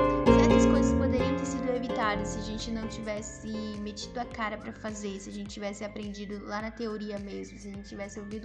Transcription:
0.00 0.23 G#1 medium
0.00 0.25 C3 medium
0.00 0.24 D4 medium
0.00 0.25 G#4 medium
0.00 0.25 C5 medium
0.26 0.95 A#1 medium
0.26 1.17 A#3 medium
0.26 0.40 C#4 soft
0.26 0.40 G#4 medium
0.26 0.40 C5 medium
0.50 1.16 C#4 medium
0.50 1.16 G#4 medium
0.50 1.16 C5 medium
0.95 1.17 F2 medium
1.18 1.65 F2 medium
1.18 2.10 F3 soft
1.18 1.85 C#4 medium
1.18 1.86 G#4 soft
1.18 1.86 C5 medium
1.65 2.09 G1 medium
1.89 2.79 D4 medium
1.89 2.79 G#4 medium
1.89 2.79 C5 medium
2.12 2.84 F1 medium
2.12 3.03 F3 soft
2.82 3.04 C2 medium
2.82 3.48 D4 soft
2.82 3.49 G#4 medium
2.82 3.48 C5 medium
3.05 3.52 C2 medium
3.05 3.97 C3 soft
3.52 3.96 F2 medium
3.52 3.98 D4 soft
3.52 3.98 G#4 medium
3.52 3.98 C5 medium
3.99 4.69 A#1 medium
3.99 4.91 A#3 medium
3.99 4.19 C#4 soft
3.99 4.20 G#4 medium
3.99 4.20 C5 medium
4.23 4.89 C#4 medium
4.23 4.89 G#4 medium
4.23 4.89 C5 medium
4.69 4.90 F2 medium
4.92 5.35 F2 medium
4.92 5.83 F3 soft
4.92 5.39 C#4 soft
4.92 5.39 G#4 medium
4.92 5.39 C5 medium
5.39 5.82 F2 medium
5.62 5.81 C#4 soft
5.62 5.82 G#4 soft
5.62 5.82 C5 medium

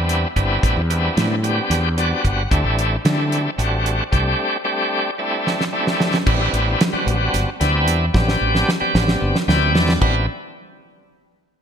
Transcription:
0.00 0.24 E2 medium
0.00 0.28 G3 medium
0.00 0.28 B3 medium
0.00 0.28 C4 medium
0.00 0.28 D4 medium
0.00 0.28 E4 medium
0.09 closed hi-hat medium
0.36 0.57 G1 medium
0.36 0.82 G3 medium
0.36 0.82 B3 medium
0.36 0.82 C4 medium
0.36 0.82 D4 medium
0.36 0.82 E4 loud
0.36 kick medium
0.36 closed hi-hat medium
0.63 0.74 A1 medium
0.63 kick loud
0.63 closed hi-hat medium
0.77 1.08 E2 medium
0.90 1.35 G3 medium
0.90 1.35 B3 medium
0.90 1.35 C4 medium
0.90 1.36 D4 medium
0.90 1.36 E4 medium
0.90 closed hi-hat medium
1.17 1.59 A2 medium
1.17 snare loud
1.17 closed hi-hat medium
1.43 1.89 G3 medium
1.43 1.89 B3 medium
1.43 1.89 C4 medium
1.43 1.89 D4 medium
1.43 1.89 G4 medium
1.43 closed hi-hat medium
1.70 2.12 E2 medium
1.70 snare soft
1.70 closed hi-hat medium
1.97 2.43 G3 medium
1.97 2.43 B3 medium
1.97 2.43 C4 medium
1.97 2.43 D4 medium
1.97 2.43 F#4 loud
1.97 2.23 D5 medium
1.97 closed hi-hat medium
2.24 2.45 G1 medium
2.24 2.49 F#5 medium
2.24 kick medium
2.24 closed hi-hat medium
2.51 2.62 D2 medium
2.51 2.96 G3 medium
2.51 2.96 A3 medium
2.51 2.97 C4 medium
2.51 2.97 D4 medium
2.51 2.97 E4 loud
2.51 kick medium
2.51 closed hi-hat medium
2.64 2.96 A1 medium
2.79 closed hi-hat medium
3.05 3.47 D3 medium
3.05 3.50 G3 medium
3.05 3.50 A3 medium
3.05 3.51 C4 medium
3.05 3.51 D4 medium
3.05 3.51 E4 medium
3.05 snare loud
3.05 closed hi-hat medium
3.32 closed hi-hat medium
3.58 4.00 A1 medium
3.58 4.04 G3 medium
3.58 4.04 A3 medium
3.58 4.04 C4 medium
3.58 4.04 D4 medium
3.58 4.04 F#4 medium
3.58 closed hi-hat medium
3.86 closed hi-hat medium
4.11 4.33 C2 medium
4.11 4.57 G3 medium
4.11 4.57 A3 medium
4.11 4.57 C4 medium
4.11 4.58 D4 medium
4.11 4.58 G4 loud
4.11 kick medium
4.11 closed hi-hat medium
4.64 5.11 G3 medium
4.64 5.11 A3 medium
4.64 5.11 C4 medium
4.64 5.11 D4 medium
4.64 5.11 G4 loud
5.18 5.64 G3 medium
5.18 5.65 A3 medium
5.18 5.65 C4 medium
5.18 5.65 D4 medium
5.18 5.65 E4 medium
5.47 snare medium
5.61 snare medium
5.72 6.18 G3 medium
5.72 6.18 A3 medium
5.72 6.18 C4 medium
5.72 6.18 D4 medium
5.72 6.18 E4 loud
5.87 snare medium
6.00 snare medium
6.14 snare medium
6.26 6.48 A1 medium
6.26 6.83 G3 medium
6.26 6.83 B3 medium
6.26 6.83 C4 medium
6.26 6.83 D4 medium
6.26 6.83 E4 medium
6.26 kick loud
6.26 crash medium
6.53 6.74 A1 medium
6.53 closed hi-hat medium
6.81 snare loud
6.81 closed hi-hat medium
6.93 7.50 G3 medium
6.93 7.50 B3 medium
6.93 7.50 C4 medium
6.93 7.50 D4 medium
6.93 7.50 F#4 medium
6.93 muted fretless electric bass stroke soft
7.07 7.28 A1 loud
7.07 closed hi-hat medium
7.34 7.44 G1 medium
7.34 snare soft
7.34 closed hi-hat medium
7.60 7.88 D2 medium
7.60 8.06 G3 medium
7.60 8.06 B3 medium
7.60 8.06 C4 medium
7.60 8.06 D4 medium
7.60 8.06 E4 loud
7.60 snare soft
7.60 closed hi-hat medium
7.88 8.09 E2 medium
7.88 closed hi-hat medium
8.13 8.35 A1 loud
8.13 8.70 G3 medium
8.13 8.71 B3 medium
8.13 8.71 C4 medium
8.13 8.71 D4 medium
8.13 8.71 G4 medium
8.13 kick loud
8.13 snare medium
8.28 snare medium
8.41 8.62 A1 medium
8.55 snare medium
8.69 snare medium
8.80 9.37 G3 medium
8.80 9.37 B3 medium
8.80 9.37 C4 medium
8.80 9.38 D4 medium
8.80 9.38 G4 loud
8.80 muted fretless electric bass stroke soft
8.95 9.16 A1 loud
8.95 snare medium
9.08 snare medium
9.22 9.32 G1 medium
9.36 snare medium
9.48 9.75 D2 medium
9.48 9.93 G3 medium
9.48 9.93 B3 medium
9.48 9.93 C4 medium
9.48 9.93 D4 medium
9.48 9.93 E4 loud
9.48 9.73 G5 medium
9.48 snare medium
9.75 9.96 E2 medium
9.75 10.00 D5 medium
9.75 snare loud
9.89 snare medium
10.01 10.26 A1 medium
10.01 10.26 G3 medium
10.01 10.26 B3 medium
10.01 10.26 C4 medium
10.01 10.26 D4 medium
10.01 10.26 E4 medium
10.01 kick loud
10.01 crash medium

